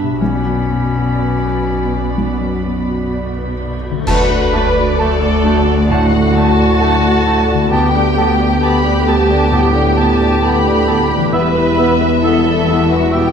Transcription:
Already playing: double bass section G1, harp G2 G4 E5, cello section G2, felt piano G2 G3 B3 G4 B4 E5, viola section B3 G4, clarinet D4, violin section E5 B5
0.02 harp B2
0.07 harp B3
0.11 harp F#4
0.16 double bass section B1, cello section B2, viola section F#4, violin section D5 B5, harp D6
0.20 felt piano B1, viola section B3, clarinet C#4
0.47 felt piano F#2
0.70 felt piano B3
0.97 felt piano F#4
1.21 felt piano B4
1.45 felt piano B4
1.70 felt piano B4
1.93 felt piano F#4
2.17 felt piano B1
2.41 felt piano F#2
2.65 felt piano B3
2.90 felt piano F#4
3.13 felt piano D5
3.36 felt piano B4
3.61 felt piano D5
3.85 felt piano F#4
3.90 harp D3
3.95 harp A3
3.99 harp F#4
4.04 cello section D2, viola section F#3 D4, french horn section A3, violin section B4, harp D5, cor anglais A5, concert bass drum, crash
4.08 felt piano D2, double bass section D2, clarinet A3, french horn section A4, violin section F#5
4.30 viola section A3 F#4, felt piano D5
4.53 viola section F#3 D4, clarinet A3, felt piano A3, violin section D5, cor anglais A5
4.75 viola section A3 F#4, felt piano D5
4.97 viola section F#3 D4, clarinet A3, violin section A4, felt piano A4, cor anglais A5
5.21 viola section A3 F#4, felt piano D5
5.44 viola section F#3 D4, clarinet A3, felt piano F#4, cor anglais A5
5.66 viola section A3 F#4, felt piano D5
5.88 felt piano A2, viola section F#3 D4, clarinet A3, violin section F#4 F#5, cor anglais A5
6.10 viola section A3 F#4, felt piano D5
6.34 viola section F#3 D4, felt piano A3, clarinet A3, violin section A5, cor anglais A5
6.56 viola section A3 F#4, felt piano D5
6.79 viola section F#3 D4, clarinet A3, felt piano A4, cor anglais A5
7.01 viola section A3 F#4, felt piano D5
7.23 viola section F#3 D4, clarinet A3, felt piano F#4, cor anglais A5
7.47 viola section A3 F#4, felt piano D5
7.54 harp D3
7.58 harp B3
7.63 harp A4
7.67 felt piano D2, viola section G3 B3, french horn section B3 A4, violin section G4, harp D5
7.71 cello section D2, double bass section D2, clarinet B3, violin section G5, cor anglais A5
7.93 viola section A3 D4, felt piano D5
8.16 viola section G3 B3, felt piano B3, clarinet B3, cor anglais A5
8.39 viola section A3 D4, felt piano D5
8.62 viola section G3 B3, clarinet B3, felt piano B4, cor anglais A5, violin section B5
8.84 viola section A3 D4, felt piano D5
9.07 viola section G3 B3, clarinet B3, felt piano A4, cor anglais A5, violin section A5
9.30 viola section A3 D4, felt piano D5
9.52 felt piano A2, viola section G3 B3, clarinet B3, cor anglais A5
9.56 violin section G5
9.74 viola section A3 D4, felt piano D5
9.97 viola section G3 B3, clarinet B3, felt piano B3, cor anglais A5, violin section A5
10.20 viola section A3 D4, felt piano D5
10.42 viola section G3 B3, clarinet B3, felt piano B4, cor anglais A5, violin section B5
10.66 viola section A3 D4, felt piano D5
10.88 viola section G3 B3, clarinet B3, felt piano A4, cor anglais A5
11.10 viola section A3 D4, felt piano D5
11.17 harp E3
11.21 harp B3
11.26 harp E4
11.30 double bass section E1, cello section E2, viola section G3 B3, clarinet B3, french horn section E4, harp B4, violin section B4, cor anglais E5
11.34 felt piano E2, french horn section B3, violin section E5
11.56 viola section E3 G3, felt piano B4
11.78 viola section G3 B3, felt piano B3, clarinet B3, cor anglais E5
12.01 viola section E3 G3, felt piano B4
12.23 viola section G3 B3, clarinet B3, felt piano E4, violin section A4, cor anglais E5
12.45 viola section E3 G3, felt piano B4
12.67 viola section G3 B3, clarinet B3, felt piano E4, cor anglais E5
12.89 viola section E3 G3, violin section F#4, felt piano B4
13.12 felt piano B2, viola section G3 B3, clarinet B3, violin section G4 G5, cor anglais E5

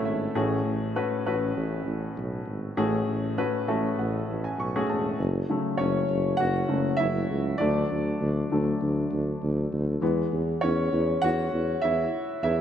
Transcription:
Already playing: grand piano A3 C#4 E4 A4 B4 F#5 A5
0.05 tuba G#1, grand piano E5
0.35 tuba A1, grand piano A2 A3 C#4 F#4 G#4
0.65 tuba A1
0.96 grand piano A3 C#4 F#4 B4
1.26 tuba A1, grand piano A3 C#4 F#4 B4
1.56 tuba A1
1.86 tuba A1
2.17 tuba B1
2.47 tuba G#1
2.77 tuba A1, grand piano A2 A3 C#4 F#4 G#4
3.08 tuba A1
3.38 grand piano A3 C#4 F#4 B4
3.68 tuba A1, grand piano A3 C#4 F#4 A4 E5
3.98 tuba A1, grand piano F#5
4.28 tuba A1
4.44 grand piano G#5
4.58 tuba B1, grand piano C#6
4.75 grand piano A3 C#4 F#4 G#4
4.89 tuba E1, grand piano A5
5.19 tuba F#1
5.49 grand piano C#3 F#3 A3
5.77 tuba F#1, grand piano C#4 C#5
6.09 tuba F#1
6.37 tuba F#1, grand piano F#4 F#5
6.69 tuba F#1, grand piano C#3 F#3 A3
6.97 tuba F#1, grand piano E4 E5
7.30 tuba C#2
7.58 tuba D2, grand piano D3 F#3 A3 D4 D5
7.91 tuba D2
8.21 tuba D2
8.51 tuba D2, grand piano D3 F#3 A3
8.82 tuba D2
9.12 tuba D2
9.42 tuba D2
9.73 tuba D2
10.01 tuba E2, grand piano E3 G#3 B3
10.33 tuba E2
10.61 tuba E2, grand piano C#4 C#5
10.93 tuba E2
11.22 tuba E2, grand piano F#4 F#5
11.53 tuba E2
11.82 tuba E2, grand piano E4 E5
12.43 tuba E2, grand piano E4 E5

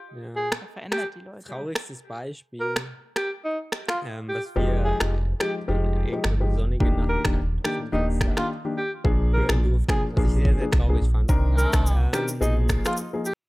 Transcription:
0.36 alto saxophone G#4
0.52 finger snap, cross-stick
0.92 alto saxophone G4, finger snap, cross-stick
1.75 finger snap, cross-stick
2.61 alto saxophone A#4
2.76 finger snap, cross-stick
3.16 alto saxophone G4, finger snap, cross-stick
3.45 alto saxophone D#4
3.72 finger snap, cross-stick
3.88 alto saxophone F4, finger snap, cross-stick
4.29 alto saxophone G4
4.56 sub bass F1, grand piano F3 G#3 D#4 G4
4.85 alto saxophone G#4
5.00 sub bass F1, grand piano F3 G#3 D#4 G4, finger snap, cross-stick
5.40 grand piano F3 G#3 D#4 G4, alto saxophone G4, finger snap, cross-stick
5.68 sub bass F1, grand piano F3 G#3 D#4 G4
6.12 grand piano F3 G#3 D#4 G4
6.24 sub bass G1, finger snap, cross-stick
6.40 grand piano F3 G#3 D#4 G4
6.52 sub bass F1
6.80 sub bass D#1, grand piano D#3 A#3 D4 G4, kick
7.09 alto saxophone A#4
7.24 sub bass D#1, grand piano D#3 A#3 D4 G4, finger snap, kick, cross-stick
7.64 grand piano D#3 A#3 D4 G4, alto saxophone G4, finger snap, cross-stick
7.92 sub bass D#1, grand piano D#3 A#3 D4 G4, alto saxophone D#4
8.21 finger snap, kick, cross-stick
8.36 grand piano D#3 A#3 D4 G4, alto saxophone F4, finger snap, cross-stick
8.65 grand piano D#3 A#3 D4 G4
8.77 alto saxophone G4
9.04 sub bass A#1, grand piano F3 A#3 D4 G#4, kick
9.33 alto saxophone A#4
9.49 sub bass A#1, grand piano F3 A#3 D4 G#4, finger snap, cross-stick
9.88 grand piano F3 A#3 D4 G#4, alto saxophone G#4, finger snap, kick, cross-stick
10.17 sub bass A#1, grand piano F3 A#3 D4 G#4, kick
10.45 kick
10.61 grand piano F3 A#3 D4 G#4
10.72 sub bass C2, finger snap, kick, cross-stick
10.89 grand piano F3 A#3 D4 G#4
11.01 sub bass A#1
11.29 sub bass C2, grand piano D#3 C4 D4 A#4, kick, shaker
11.58 alto saxophone A#4, shaker
11.73 sub bass C2, grand piano D#3 C4 D4 A#4, finger snap, kick, cross-stick, shaker
11.86 shaker
12.13 grand piano D#3 C4 D4 A#4, alto saxophone G4, finger snap, cross-stick, shaker
12.28 shaker
12.41 sub bass A#1, grand piano F3 A#3 D#4 G#4, alto saxophone D#4, shaker
12.69 finger snap, kick, cross-stick, shaker
12.85 grand piano F3 A#3 D#4 G#4, alto saxophone F4, finger snap, cross-stick, shaker
12.97 shaker
13.13 grand piano F3 A#3 D#4 G#4
13.25 alto saxophone G4, shaker

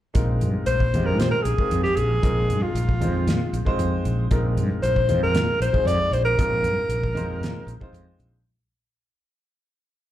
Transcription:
0.14 fretless electric bass A#1, grand piano G#3 C4 D#4 F4 A#4, kick, closed hi-hat
0.41 fretless electric bass G2, closed hi-hat
0.66 fretless electric bass A#1, alto saxophone C5, closed hi-hat
0.80 kick
0.94 fretless electric bass F2, grand piano G#3 C4 D#4 F4 G4, closed hi-hat
1.06 alto saxophone A#4
1.19 fretless electric bass A#2, alto saxophone C5, snare, closed hi-hat
1.31 alto saxophone A#4
1.43 fretless electric bass A#1, alto saxophone G#4, closed hi-hat
1.58 grand piano G#3 C4 D#4 F4 A#4, kick
1.71 fretless electric bass F2, closed hi-hat
1.83 alto saxophone G4, snare
1.96 fretless electric bass A#1, alto saxophone G#4, closed hi-hat
2.21 fretless electric bass A#1, grand piano G#3 C4 D#4 F4 A#4, kick, closed hi-hat
2.49 fretless electric bass G2, closed hi-hat
2.63 alto saxophone F4
2.75 fretless electric bass A#1, closed hi-hat
2.89 kick
3.00 fretless electric bass F2, grand piano G#3 C4 D#4 F4 C5, closed hi-hat
3.27 fretless electric bass A#2, snare, closed hi-hat
3.53 fretless electric bass A#1, closed hi-hat
3.65 grand piano G#3 C4 D#4 F4 C5, kick
3.79 fretless electric bass F2, closed hi-hat
4.05 fretless electric bass A#1, closed hi-hat
4.31 fretless electric bass A#1, grand piano G#3 C4 D#4 F4 A#4, kick, closed hi-hat
4.57 fretless electric bass G2, closed hi-hat
4.82 fretless electric bass A#1, alto saxophone C5, closed hi-hat
4.96 kick
5.08 fretless electric bass F2, grand piano G#3 C4 D#4 F4 C5, closed hi-hat
5.23 alto saxophone A#4
5.34 fretless electric bass A#2, snare, closed hi-hat
5.60 fretless electric bass A#1, alto saxophone C5, closed hi-hat
5.72 grand piano G#3 C4 D#4 F4 G#4, kick
5.85 fretless electric bass F2, alto saxophone D5, closed hi-hat
6.11 fretless electric bass A#1, alto saxophone C5, closed hi-hat
6.25 alto saxophone A#4
6.37 fretless electric bass A#1, grand piano G#3 C4 D#4 F4 A#4, kick, closed hi-hat
6.63 fretless electric bass G2, closed hi-hat
6.89 fretless electric bass A#1, closed hi-hat
7.03 kick
7.14 fretless electric bass F2, grand piano G#3 C4 D#4 F4 C5, closed hi-hat
7.41 fretless electric bass A#2, snare, closed hi-hat
7.67 fretless electric bass A#1, closed hi-hat
7.80 grand piano G#3 C4 D#4 F4 C5, kick
7.93 fretless electric bass F2, closed hi-hat
8.19 fretless electric bass A#1, closed hi-hat

